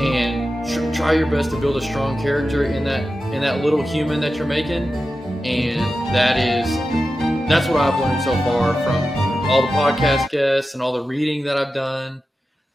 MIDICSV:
0, 0, Header, 1, 8, 480
1, 0, Start_track
1, 0, Key_signature, -2, "minor"
1, 0, Tempo, 558659
1, 582, Time_signature, 6, 3, 24, 8
1, 2505, Tempo, 571973
1, 5865, Tempo, 558140
1, 8761, End_track
2, 0, Start_track
2, 0, Title_t, "Violin section"
2, 0, Program_c, 0, 48
2, 0, Note_on_c, 0, 65, 62
2, 580, Note_off_c, 0, 65, 0
2, 585, Note_on_c, 0, 67, 59
2, 1288, Note_off_c, 0, 67, 0
2, 1308, Note_on_c, 0, 69, 54
2, 2024, Note_off_c, 0, 69, 0
2, 2034, Note_on_c, 0, 67, 58
2, 2717, Note_off_c, 0, 67, 0
2, 2752, Note_on_c, 0, 67, 54
2, 3456, Note_off_c, 0, 67, 0
2, 3469, Note_on_c, 0, 67, 51
2, 4182, Note_off_c, 0, 67, 0
2, 4193, Note_on_c, 0, 66, 54
2, 4418, Note_off_c, 0, 66, 0
2, 4435, Note_on_c, 0, 69, 58
2, 4502, Note_off_c, 0, 69, 0
2, 4674, Note_on_c, 0, 70, 62
2, 4723, Note_off_c, 0, 70, 0
2, 4791, Note_on_c, 0, 72, 58
2, 4911, Note_off_c, 0, 72, 0
2, 4915, Note_on_c, 0, 86, 108
2, 4982, Note_off_c, 0, 86, 0
2, 5141, Note_on_c, 0, 82, 106
2, 5208, Note_off_c, 0, 82, 0
2, 5384, Note_on_c, 0, 81, 98
2, 5451, Note_off_c, 0, 81, 0
2, 5620, Note_on_c, 0, 82, 100
2, 5856, Note_off_c, 0, 82, 0
2, 5859, Note_on_c, 0, 84, 99
2, 6093, Note_on_c, 0, 82, 105
2, 6104, Note_off_c, 0, 84, 0
2, 6162, Note_off_c, 0, 82, 0
2, 6341, Note_on_c, 0, 81, 99
2, 6410, Note_off_c, 0, 81, 0
2, 6574, Note_on_c, 0, 84, 107
2, 6643, Note_off_c, 0, 84, 0
2, 6820, Note_on_c, 0, 82, 107
2, 7060, Note_off_c, 0, 82, 0
2, 7068, Note_on_c, 0, 81, 108
2, 7297, Note_off_c, 0, 81, 0
2, 7307, Note_on_c, 0, 81, 98
2, 7356, Note_off_c, 0, 81, 0
2, 7427, Note_on_c, 0, 78, 99
2, 7545, Note_on_c, 0, 79, 114
2, 7547, Note_off_c, 0, 78, 0
2, 7668, Note_off_c, 0, 79, 0
2, 7669, Note_on_c, 0, 78, 100
2, 7780, Note_on_c, 0, 86, 119
2, 7787, Note_off_c, 0, 78, 0
2, 7848, Note_off_c, 0, 86, 0
2, 8013, Note_on_c, 0, 84, 119
2, 8255, Note_off_c, 0, 84, 0
2, 8257, Note_on_c, 0, 82, 117
2, 8496, Note_off_c, 0, 82, 0
2, 8496, Note_on_c, 0, 84, 125
2, 8735, Note_off_c, 0, 84, 0
2, 8761, End_track
3, 0, Start_track
3, 0, Title_t, "Flute"
3, 0, Program_c, 1, 73
3, 0, Note_on_c, 1, 86, 82
3, 104, Note_on_c, 1, 79, 83
3, 117, Note_off_c, 1, 86, 0
3, 340, Note_on_c, 1, 77, 67
3, 353, Note_off_c, 1, 79, 0
3, 581, Note_on_c, 1, 75, 74
3, 594, Note_off_c, 1, 77, 0
3, 821, Note_on_c, 1, 79, 80
3, 834, Note_off_c, 1, 75, 0
3, 1048, Note_off_c, 1, 79, 0
3, 1053, Note_on_c, 1, 81, 79
3, 1104, Note_off_c, 1, 81, 0
3, 1183, Note_on_c, 1, 82, 72
3, 1235, Note_off_c, 1, 82, 0
3, 1297, Note_on_c, 1, 84, 76
3, 1351, Note_off_c, 1, 84, 0
3, 1545, Note_on_c, 1, 79, 77
3, 1783, Note_on_c, 1, 81, 66
3, 1796, Note_off_c, 1, 79, 0
3, 1916, Note_on_c, 1, 74, 64
3, 1929, Note_off_c, 1, 81, 0
3, 2029, Note_on_c, 1, 73, 64
3, 2042, Note_off_c, 1, 74, 0
3, 2267, Note_on_c, 1, 76, 72
3, 2280, Note_off_c, 1, 73, 0
3, 2505, Note_off_c, 1, 76, 0
3, 2510, Note_on_c, 1, 78, 72
3, 2625, Note_off_c, 1, 78, 0
3, 2630, Note_on_c, 1, 79, 68
3, 2748, Note_on_c, 1, 81, 71
3, 2760, Note_off_c, 1, 79, 0
3, 2982, Note_on_c, 1, 78, 73
3, 2995, Note_off_c, 1, 81, 0
3, 3219, Note_on_c, 1, 76, 60
3, 3232, Note_off_c, 1, 78, 0
3, 3466, Note_on_c, 1, 74, 67
3, 3479, Note_off_c, 1, 76, 0
3, 4678, Note_off_c, 1, 74, 0
3, 4923, Note_on_c, 1, 82, 92
3, 5141, Note_off_c, 1, 82, 0
3, 5156, Note_on_c, 1, 79, 85
3, 5385, Note_on_c, 1, 77, 86
3, 5398, Note_off_c, 1, 79, 0
3, 5619, Note_off_c, 1, 77, 0
3, 5624, Note_on_c, 1, 79, 89
3, 5853, Note_off_c, 1, 79, 0
3, 5859, Note_on_c, 1, 81, 88
3, 6095, Note_off_c, 1, 81, 0
3, 6100, Note_on_c, 1, 79, 80
3, 6344, Note_on_c, 1, 78, 86
3, 6357, Note_off_c, 1, 79, 0
3, 6576, Note_off_c, 1, 78, 0
3, 6581, Note_on_c, 1, 81, 92
3, 6823, Note_on_c, 1, 79, 94
3, 6835, Note_off_c, 1, 81, 0
3, 7063, Note_off_c, 1, 79, 0
3, 7068, Note_on_c, 1, 78, 93
3, 7123, Note_off_c, 1, 78, 0
3, 7312, Note_on_c, 1, 78, 90
3, 7364, Note_off_c, 1, 78, 0
3, 7435, Note_on_c, 1, 74, 85
3, 7559, Note_on_c, 1, 75, 90
3, 7572, Note_off_c, 1, 74, 0
3, 7671, Note_on_c, 1, 74, 83
3, 7684, Note_off_c, 1, 75, 0
3, 7788, Note_on_c, 1, 82, 98
3, 7801, Note_off_c, 1, 74, 0
3, 8037, Note_on_c, 1, 81, 93
3, 8050, Note_off_c, 1, 82, 0
3, 8267, Note_off_c, 1, 81, 0
3, 8272, Note_on_c, 1, 79, 93
3, 8325, Note_off_c, 1, 79, 0
3, 8513, Note_on_c, 1, 79, 99
3, 8736, Note_off_c, 1, 79, 0
3, 8761, End_track
4, 0, Start_track
4, 0, Title_t, "Violin section"
4, 0, Program_c, 2, 48
4, 0, Note_on_c, 2, 62, 55
4, 1297, Note_off_c, 2, 62, 0
4, 1303, Note_on_c, 2, 63, 54
4, 2017, Note_on_c, 2, 64, 54
4, 2022, Note_off_c, 2, 63, 0
4, 2709, Note_off_c, 2, 64, 0
4, 2743, Note_on_c, 2, 64, 49
4, 3452, Note_off_c, 2, 64, 0
4, 3458, Note_on_c, 2, 62, 52
4, 4185, Note_off_c, 2, 62, 0
4, 4195, Note_on_c, 2, 62, 49
4, 4737, Note_off_c, 2, 62, 0
4, 4915, Note_on_c, 2, 82, 91
4, 5136, Note_off_c, 2, 82, 0
4, 5158, Note_on_c, 2, 79, 85
4, 5388, Note_off_c, 2, 79, 0
4, 5388, Note_on_c, 2, 77, 85
4, 5625, Note_on_c, 2, 79, 83
4, 5626, Note_off_c, 2, 77, 0
4, 5857, Note_on_c, 2, 81, 86
4, 5859, Note_off_c, 2, 79, 0
4, 5925, Note_off_c, 2, 81, 0
4, 6100, Note_on_c, 2, 79, 93
4, 6169, Note_off_c, 2, 79, 0
4, 6340, Note_on_c, 2, 78, 93
4, 6579, Note_off_c, 2, 78, 0
4, 6584, Note_on_c, 2, 81, 94
4, 6824, Note_on_c, 2, 79, 91
4, 6827, Note_off_c, 2, 81, 0
4, 7067, Note_off_c, 2, 79, 0
4, 7070, Note_on_c, 2, 78, 85
4, 7299, Note_off_c, 2, 78, 0
4, 7309, Note_on_c, 2, 78, 86
4, 7422, Note_on_c, 2, 74, 84
4, 7427, Note_off_c, 2, 78, 0
4, 7542, Note_on_c, 2, 75, 93
4, 7547, Note_off_c, 2, 74, 0
4, 7667, Note_off_c, 2, 75, 0
4, 7669, Note_on_c, 2, 74, 84
4, 7784, Note_on_c, 2, 82, 105
4, 7790, Note_off_c, 2, 74, 0
4, 7853, Note_off_c, 2, 82, 0
4, 8025, Note_on_c, 2, 81, 93
4, 8094, Note_off_c, 2, 81, 0
4, 8256, Note_on_c, 2, 79, 102
4, 8488, Note_off_c, 2, 79, 0
4, 8499, Note_on_c, 2, 79, 99
4, 8735, Note_on_c, 2, 82, 98
4, 8736, Note_off_c, 2, 79, 0
4, 8761, Note_off_c, 2, 82, 0
4, 8761, End_track
5, 0, Start_track
5, 0, Title_t, "Viola section"
5, 0, Program_c, 3, 48
5, 0, Note_on_c, 3, 58, 65
5, 1295, Note_on_c, 3, 57, 54
5, 1301, Note_off_c, 3, 58, 0
5, 2008, Note_off_c, 3, 57, 0
5, 2018, Note_on_c, 3, 57, 58
5, 2710, Note_off_c, 3, 57, 0
5, 2743, Note_on_c, 3, 57, 56
5, 3452, Note_off_c, 3, 57, 0
5, 3470, Note_on_c, 3, 58, 54
5, 4182, Note_off_c, 3, 58, 0
5, 4195, Note_on_c, 3, 57, 52
5, 4748, Note_off_c, 3, 57, 0
5, 4912, Note_on_c, 3, 55, 75
5, 5025, Note_off_c, 3, 55, 0
5, 5035, Note_on_c, 3, 58, 66
5, 5152, Note_on_c, 3, 55, 66
5, 5154, Note_off_c, 3, 58, 0
5, 5271, Note_on_c, 3, 58, 62
5, 5272, Note_off_c, 3, 55, 0
5, 5390, Note_off_c, 3, 58, 0
5, 5391, Note_on_c, 3, 55, 62
5, 5501, Note_off_c, 3, 55, 0
5, 5504, Note_on_c, 3, 58, 58
5, 5624, Note_on_c, 3, 63, 75
5, 5625, Note_off_c, 3, 58, 0
5, 5736, Note_off_c, 3, 63, 0
5, 5742, Note_on_c, 3, 60, 66
5, 5857, Note_on_c, 3, 63, 68
5, 5862, Note_off_c, 3, 60, 0
5, 5979, Note_on_c, 3, 60, 67
5, 5982, Note_off_c, 3, 63, 0
5, 6098, Note_on_c, 3, 63, 70
5, 6103, Note_off_c, 3, 60, 0
5, 6215, Note_off_c, 3, 63, 0
5, 6221, Note_on_c, 3, 60, 65
5, 6339, Note_on_c, 3, 62, 71
5, 6345, Note_off_c, 3, 60, 0
5, 6455, Note_off_c, 3, 62, 0
5, 6459, Note_on_c, 3, 60, 65
5, 6581, Note_on_c, 3, 62, 68
5, 6584, Note_off_c, 3, 60, 0
5, 6702, Note_on_c, 3, 60, 64
5, 6705, Note_off_c, 3, 62, 0
5, 6818, Note_on_c, 3, 62, 65
5, 6826, Note_off_c, 3, 60, 0
5, 6935, Note_off_c, 3, 62, 0
5, 6943, Note_on_c, 3, 60, 64
5, 7063, Note_on_c, 3, 62, 73
5, 7066, Note_off_c, 3, 60, 0
5, 7187, Note_off_c, 3, 62, 0
5, 7187, Note_on_c, 3, 60, 69
5, 7308, Note_on_c, 3, 62, 69
5, 7309, Note_off_c, 3, 60, 0
5, 7421, Note_off_c, 3, 62, 0
5, 7431, Note_on_c, 3, 60, 70
5, 7546, Note_on_c, 3, 62, 73
5, 7551, Note_off_c, 3, 60, 0
5, 7668, Note_off_c, 3, 62, 0
5, 7671, Note_on_c, 3, 60, 68
5, 7791, Note_off_c, 3, 60, 0
5, 7791, Note_on_c, 3, 55, 82
5, 7902, Note_off_c, 3, 55, 0
5, 7906, Note_on_c, 3, 58, 73
5, 8023, Note_on_c, 3, 55, 72
5, 8028, Note_off_c, 3, 58, 0
5, 8145, Note_off_c, 3, 55, 0
5, 8146, Note_on_c, 3, 58, 68
5, 8264, Note_on_c, 3, 55, 74
5, 8266, Note_off_c, 3, 58, 0
5, 8377, Note_off_c, 3, 55, 0
5, 8379, Note_on_c, 3, 58, 71
5, 8495, Note_on_c, 3, 60, 75
5, 8502, Note_off_c, 3, 58, 0
5, 8611, Note_off_c, 3, 60, 0
5, 8616, Note_on_c, 3, 63, 77
5, 8732, Note_on_c, 3, 60, 78
5, 8740, Note_off_c, 3, 63, 0
5, 8761, Note_off_c, 3, 60, 0
5, 8761, End_track
6, 0, Start_track
6, 0, Title_t, "Harpsichord"
6, 0, Program_c, 4, 6
6, 0, Note_on_c, 4, 46, 49
6, 0, Note_on_c, 4, 58, 38
6, 0, Note_on_c, 4, 62, 38
6, 0, Note_on_c, 4, 65, 41
6, 548, Note_off_c, 4, 58, 0
6, 549, Note_off_c, 4, 46, 0
6, 551, Note_off_c, 4, 62, 0
6, 553, Note_off_c, 4, 65, 0
6, 585, Note_on_c, 4, 51, 49
6, 587, Note_on_c, 4, 58, 39
6, 591, Note_on_c, 4, 62, 40
6, 593, Note_on_c, 4, 67, 41
6, 1268, Note_off_c, 4, 51, 0
6, 1269, Note_off_c, 4, 58, 0
6, 1271, Note_off_c, 4, 62, 0
6, 1272, Note_off_c, 4, 67, 0
6, 1307, Note_on_c, 4, 57, 40
6, 1308, Note_on_c, 4, 45, 48
6, 1313, Note_on_c, 4, 63, 38
6, 1316, Note_on_c, 4, 69, 38
6, 1989, Note_off_c, 4, 57, 0
6, 1990, Note_off_c, 4, 45, 0
6, 1992, Note_off_c, 4, 63, 0
6, 1994, Note_off_c, 4, 69, 0
6, 2022, Note_on_c, 4, 49, 48
6, 2239, Note_off_c, 4, 49, 0
6, 2262, Note_on_c, 4, 52, 44
6, 2481, Note_off_c, 4, 52, 0
6, 2512, Note_on_c, 4, 55, 50
6, 2724, Note_off_c, 4, 55, 0
6, 2748, Note_on_c, 4, 57, 45
6, 2750, Note_on_c, 4, 64, 38
6, 2755, Note_on_c, 4, 67, 39
6, 2989, Note_on_c, 4, 54, 43
6, 3203, Note_off_c, 4, 54, 0
6, 3226, Note_on_c, 4, 52, 44
6, 3268, Note_off_c, 4, 57, 0
6, 3269, Note_off_c, 4, 64, 0
6, 3272, Note_off_c, 4, 67, 0
6, 3444, Note_off_c, 4, 52, 0
6, 3473, Note_on_c, 4, 50, 44
6, 3476, Note_on_c, 4, 58, 36
6, 3478, Note_on_c, 4, 62, 35
6, 3482, Note_on_c, 4, 67, 36
6, 3689, Note_off_c, 4, 50, 0
6, 3717, Note_on_c, 4, 51, 43
6, 3932, Note_off_c, 4, 51, 0
6, 3960, Note_on_c, 4, 48, 44
6, 4166, Note_off_c, 4, 58, 0
6, 4167, Note_off_c, 4, 62, 0
6, 4169, Note_off_c, 4, 67, 0
6, 4175, Note_off_c, 4, 48, 0
6, 4195, Note_on_c, 4, 50, 44
6, 4197, Note_on_c, 4, 57, 32
6, 4202, Note_on_c, 4, 62, 36
6, 4207, Note_on_c, 4, 66, 35
6, 4412, Note_off_c, 4, 50, 0
6, 4437, Note_on_c, 4, 54, 45
6, 4645, Note_off_c, 4, 57, 0
6, 4654, Note_off_c, 4, 54, 0
6, 4678, Note_on_c, 4, 51, 43
6, 4887, Note_off_c, 4, 62, 0
6, 4890, Note_off_c, 4, 66, 0
6, 4893, Note_off_c, 4, 51, 0
6, 4909, Note_on_c, 4, 43, 68
6, 4911, Note_on_c, 4, 58, 51
6, 4916, Note_on_c, 4, 62, 51
6, 4921, Note_on_c, 4, 67, 50
6, 5126, Note_off_c, 4, 43, 0
6, 5154, Note_on_c, 4, 43, 67
6, 5367, Note_off_c, 4, 43, 0
6, 5387, Note_on_c, 4, 43, 67
6, 5591, Note_off_c, 4, 58, 0
6, 5593, Note_off_c, 4, 62, 0
6, 5596, Note_off_c, 4, 67, 0
6, 5602, Note_off_c, 4, 43, 0
6, 5621, Note_on_c, 4, 60, 53
6, 5624, Note_on_c, 4, 39, 66
6, 5625, Note_on_c, 4, 63, 51
6, 5631, Note_on_c, 4, 67, 51
6, 5839, Note_off_c, 4, 39, 0
6, 5856, Note_on_c, 4, 39, 66
6, 6078, Note_off_c, 4, 39, 0
6, 6093, Note_on_c, 4, 39, 68
6, 6310, Note_off_c, 4, 60, 0
6, 6313, Note_off_c, 4, 63, 0
6, 6316, Note_off_c, 4, 39, 0
6, 6316, Note_off_c, 4, 67, 0
6, 6344, Note_on_c, 4, 42, 69
6, 6562, Note_off_c, 4, 42, 0
6, 6584, Note_on_c, 4, 42, 66
6, 6802, Note_off_c, 4, 42, 0
6, 6824, Note_on_c, 4, 42, 71
6, 7043, Note_off_c, 4, 42, 0
6, 7071, Note_on_c, 4, 42, 73
6, 7071, Note_on_c, 4, 60, 54
6, 7072, Note_on_c, 4, 62, 57
6, 7077, Note_on_c, 4, 69, 62
6, 7287, Note_off_c, 4, 42, 0
6, 7311, Note_on_c, 4, 42, 69
6, 7527, Note_off_c, 4, 42, 0
6, 7550, Note_on_c, 4, 42, 75
6, 7589, Note_off_c, 4, 60, 0
6, 7591, Note_off_c, 4, 62, 0
6, 7594, Note_off_c, 4, 69, 0
6, 7767, Note_off_c, 4, 42, 0
6, 7790, Note_on_c, 4, 43, 77
6, 7791, Note_on_c, 4, 58, 56
6, 7793, Note_on_c, 4, 62, 59
6, 7799, Note_on_c, 4, 67, 59
6, 8006, Note_off_c, 4, 43, 0
6, 8035, Note_on_c, 4, 43, 72
6, 8247, Note_off_c, 4, 43, 0
6, 8263, Note_on_c, 4, 43, 72
6, 8472, Note_off_c, 4, 58, 0
6, 8473, Note_off_c, 4, 62, 0
6, 8476, Note_off_c, 4, 67, 0
6, 8480, Note_off_c, 4, 43, 0
6, 8507, Note_on_c, 4, 48, 73
6, 8513, Note_on_c, 4, 63, 59
6, 8517, Note_on_c, 4, 67, 59
6, 8722, Note_off_c, 4, 48, 0
6, 8761, Note_off_c, 4, 63, 0
6, 8761, Note_off_c, 4, 67, 0
6, 8761, End_track
7, 0, Start_track
7, 0, Title_t, "Cello section"
7, 0, Program_c, 5, 48
7, 0, Note_on_c, 5, 46, 63
7, 582, Note_off_c, 5, 46, 0
7, 583, Note_on_c, 5, 51, 60
7, 1287, Note_off_c, 5, 51, 0
7, 1299, Note_on_c, 5, 45, 57
7, 2005, Note_off_c, 5, 45, 0
7, 2022, Note_on_c, 5, 49, 61
7, 2246, Note_off_c, 5, 49, 0
7, 2269, Note_on_c, 5, 52, 60
7, 2505, Note_on_c, 5, 55, 55
7, 2509, Note_off_c, 5, 52, 0
7, 2739, Note_off_c, 5, 55, 0
7, 2742, Note_on_c, 5, 57, 56
7, 2978, Note_off_c, 5, 57, 0
7, 2990, Note_on_c, 5, 54, 54
7, 3057, Note_off_c, 5, 54, 0
7, 3229, Note_on_c, 5, 52, 53
7, 3464, Note_off_c, 5, 52, 0
7, 3473, Note_on_c, 5, 50, 53
7, 3713, Note_off_c, 5, 50, 0
7, 3714, Note_on_c, 5, 51, 54
7, 3951, Note_off_c, 5, 51, 0
7, 3960, Note_on_c, 5, 48, 52
7, 4197, Note_on_c, 5, 50, 51
7, 4198, Note_off_c, 5, 48, 0
7, 4264, Note_off_c, 5, 50, 0
7, 4440, Note_on_c, 5, 54, 49
7, 4675, Note_off_c, 5, 54, 0
7, 4682, Note_on_c, 5, 51, 52
7, 4749, Note_off_c, 5, 51, 0
7, 4921, Note_on_c, 5, 43, 81
7, 4988, Note_off_c, 5, 43, 0
7, 5159, Note_on_c, 5, 43, 81
7, 5226, Note_off_c, 5, 43, 0
7, 5396, Note_on_c, 5, 43, 77
7, 5463, Note_off_c, 5, 43, 0
7, 5633, Note_on_c, 5, 39, 81
7, 5700, Note_off_c, 5, 39, 0
7, 5865, Note_on_c, 5, 39, 76
7, 5934, Note_off_c, 5, 39, 0
7, 6107, Note_on_c, 5, 39, 82
7, 6176, Note_off_c, 5, 39, 0
7, 6342, Note_on_c, 5, 42, 82
7, 6410, Note_off_c, 5, 42, 0
7, 6590, Note_on_c, 5, 42, 80
7, 6659, Note_off_c, 5, 42, 0
7, 6829, Note_on_c, 5, 42, 78
7, 6898, Note_off_c, 5, 42, 0
7, 7063, Note_on_c, 5, 42, 87
7, 7132, Note_off_c, 5, 42, 0
7, 7304, Note_on_c, 5, 42, 82
7, 7373, Note_off_c, 5, 42, 0
7, 7548, Note_on_c, 5, 42, 85
7, 7617, Note_off_c, 5, 42, 0
7, 7791, Note_on_c, 5, 43, 90
7, 7859, Note_off_c, 5, 43, 0
7, 8029, Note_on_c, 5, 43, 87
7, 8098, Note_off_c, 5, 43, 0
7, 8259, Note_on_c, 5, 43, 86
7, 8328, Note_off_c, 5, 43, 0
7, 8503, Note_on_c, 5, 48, 86
7, 8572, Note_off_c, 5, 48, 0
7, 8761, End_track
8, 0, Start_track
8, 0, Title_t, "Double bass section"
8, 0, Program_c, 6, 48
8, 0, Note_on_c, 6, 34, 61
8, 581, Note_off_c, 6, 34, 0
8, 582, Note_on_c, 6, 39, 59
8, 1286, Note_off_c, 6, 39, 0
8, 1301, Note_on_c, 6, 33, 59
8, 2006, Note_off_c, 6, 33, 0
8, 2023, Note_on_c, 6, 37, 58
8, 2247, Note_off_c, 6, 37, 0
8, 2267, Note_on_c, 6, 40, 56
8, 2508, Note_off_c, 6, 40, 0
8, 2509, Note_on_c, 6, 43, 53
8, 2741, Note_off_c, 6, 43, 0
8, 2753, Note_on_c, 6, 45, 54
8, 2984, Note_off_c, 6, 45, 0
8, 2984, Note_on_c, 6, 42, 55
8, 3051, Note_off_c, 6, 42, 0
8, 3230, Note_on_c, 6, 40, 52
8, 3465, Note_off_c, 6, 40, 0
8, 3469, Note_on_c, 6, 38, 55
8, 3712, Note_off_c, 6, 38, 0
8, 3713, Note_on_c, 6, 39, 50
8, 3950, Note_off_c, 6, 39, 0
8, 3960, Note_on_c, 6, 36, 50
8, 4198, Note_off_c, 6, 36, 0
8, 4203, Note_on_c, 6, 38, 54
8, 4271, Note_off_c, 6, 38, 0
8, 4445, Note_on_c, 6, 42, 52
8, 4677, Note_off_c, 6, 42, 0
8, 4685, Note_on_c, 6, 39, 52
8, 4753, Note_off_c, 6, 39, 0
8, 4927, Note_on_c, 6, 31, 84
8, 4994, Note_off_c, 6, 31, 0
8, 5160, Note_on_c, 6, 31, 77
8, 5227, Note_off_c, 6, 31, 0
8, 5394, Note_on_c, 6, 31, 77
8, 5461, Note_off_c, 6, 31, 0
8, 5630, Note_on_c, 6, 39, 78
8, 5698, Note_off_c, 6, 39, 0
8, 5864, Note_on_c, 6, 39, 79
8, 5932, Note_off_c, 6, 39, 0
8, 6108, Note_on_c, 6, 39, 77
8, 6177, Note_off_c, 6, 39, 0
8, 6347, Note_on_c, 6, 30, 90
8, 6416, Note_off_c, 6, 30, 0
8, 6588, Note_on_c, 6, 30, 78
8, 6657, Note_off_c, 6, 30, 0
8, 6831, Note_on_c, 6, 30, 80
8, 6900, Note_off_c, 6, 30, 0
8, 7070, Note_on_c, 6, 30, 80
8, 7139, Note_off_c, 6, 30, 0
8, 7310, Note_on_c, 6, 30, 84
8, 7378, Note_off_c, 6, 30, 0
8, 7551, Note_on_c, 6, 30, 85
8, 7620, Note_off_c, 6, 30, 0
8, 7786, Note_on_c, 6, 31, 91
8, 7855, Note_off_c, 6, 31, 0
8, 8025, Note_on_c, 6, 31, 83
8, 8094, Note_off_c, 6, 31, 0
8, 8258, Note_on_c, 6, 31, 84
8, 8326, Note_off_c, 6, 31, 0
8, 8500, Note_on_c, 6, 36, 89
8, 8569, Note_off_c, 6, 36, 0
8, 8761, End_track
0, 0, End_of_file